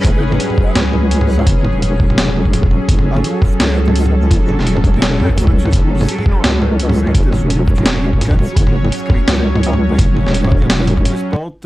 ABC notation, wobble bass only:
X:1
M:4/4
L:1/16
Q:"Swing 16ths" 1/4=169
K:F#m
V:1 name="Wobble bass" clef=bass
F,,,4 z4 C,,8 | F,,,3 E,,,12 z | F,,,4 z4 C,,8 | F,,,3 E,,,6- E,,, F,,2 C,,4 |
F,,,4 z4 C,,8 | F,,,3 E,,,12 z | F,,,4 z4 C,,8 | F,,,3 E,,,8- E,,, z4 |]